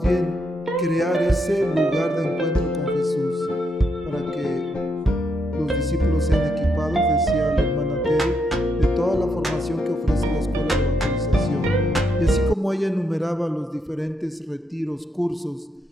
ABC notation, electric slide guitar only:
X:1
M:4/4
L:1/16
Q:1/4=96
K:Fmix
V:1 name="Electric slide guitar"
z4 c3 d4 e d3 c- | c2 A12 z2 | z4 c4 d4 f2 e2 | c3 B6 z6 z |
z4 c4 d2 c4 B2 |]